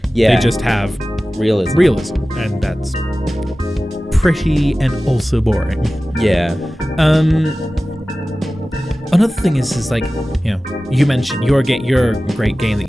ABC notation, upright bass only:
X:1
M:4/4
L:1/16
Q:"Swing 16ths" 1/4=93
K:Fdor
V:1 name="Upright bass" clef=bass
F,,,6 A,,,2 z2 F,,, F,,, z C,,3 | C,,6 F,,2 z3 F,,,3 B,,,2 | C,,6 E,,2 z2 C,, C,, z G,,3 | G,,6 C,2 z3 C,,3 B,,,2 |
F,,6 A,,2 z2 F,, F,, z C,,3 |]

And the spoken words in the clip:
Yeah. They just have Realism. realism, and that's pretty and also boring. Yeah. Um, another thing is, is like you know, you mentioned your game, your great game that